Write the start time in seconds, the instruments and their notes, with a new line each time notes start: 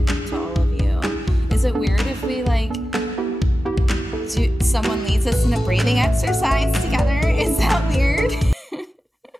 0.08 synth pluck D4 E4 G#4, snare, clap
0.32 synth pluck D4 E4 G#4
0.56 synth pluck D4 E4 G#4, kick
0.79 synth pluck D4 E4 G#4, kick
1.03 synth pluck D4 E4 G#4, snare, clap
1.27 synth pluck D4 E4 F#4, kick
1.51 synth pluck B3 D4 A4, kick
1.75 synth pluck B3 D4 A4
1.87 kick
1.99 synth pluck B3 D4 E4, snare, clap
2.23 synth pluck B3 D4 A4
2.46 synth pluck B3 D4 A4, kick
2.70 synth pluck B3 D4 A4
2.94 synth pluck B3 D4 A4, snare, clap
3.18 synth pluck B3 E4 G4
3.42 kick
3.65 synth pluck B3 E4 G4
3.77 kick
3.89 synth pluck B3 E4 G4, snare, clap
4.13 synth pluck B3 E4 A4
4.37 synth pluck B3 E4 G4, kick
4.60 synth pluck B3 E4 G4, kick
4.84 synth pluck B3 E4 G4, snare, clap
5.08 synth pluck B3 E4 G4, kick
5.32 analog synth bass A1, analog synth pad A3 C#4 F#4, synth pluck C#4 F#4 A4, marimba B4, synth arpeggio sound F#6, kick, closed hi-hat, crash
5.44 synth arpeggio sound C#6
5.56 synth pluck C#4 F#4 A4, synth arpeggio sound A5, closed hi-hat
5.68 analog synth bass A1, marimba C#5
5.80 synth pluck C#4 F#4 A4, snare, clap, closed hi-hat
5.92 synth arpeggio sound C#4
6.03 synth arpeggio sound A3, synth pluck C#4 F#4 A4, marimba E5, kick, closed hi-hat
6.16 synth arpeggio sound E3
6.27 synth pluck C#4 F#4 A4, marimba F#5, synth arpeggio sound F#6, closed hi-hat
6.39 closed hi-hat
6.51 analog synth bass A1, synth pluck C#4 F#4 A4, marimba E5, closed hi-hat
6.63 synth arpeggio sound E5
6.75 synth pluck C#4 F#4 A4, synth arpeggio sound F#4, snare, clap, closed hi-hat
6.87 analog synth bass A1, synth arpeggio sound C#4
6.99 analog synth bass A1, synth arpeggio sound A3, synth pluck C#4 F#4 B4, marimba D5, kick, closed hi-hat
7.11 synth arpeggio sound E3
7.22 analog synth bass A1, analog synth pad A3 D4 E4, synth pluck D4 E4 A4, marimba A4, synth arpeggio sound E6, kick, closed hi-hat
7.29 marimba B4
7.34 marimba A4, synth arpeggio sound A5
7.46 synth pluck D4 E4 A4, synth arpeggio sound E5, closed hi-hat
7.58 analog synth bass A1
7.70 synth pluck D4 E4 A4, snare, clap, closed hi-hat
7.82 synth arpeggio sound A3
7.94 synth arpeggio sound E3, synth pluck D4 E4 B4, kick, closed hi-hat
8.06 synth arpeggio sound D3
8.18 synth pluck D4 E4 A4, synth arpeggio sound E6, closed hi-hat
8.30 closed hi-hat
8.41 analog synth bass A1, synth pluck D4 E4 A4, kick, closed hi-hat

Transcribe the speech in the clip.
to all of you. Is it weird if we like do someone leads us in a breathing exercise together? Is that weird?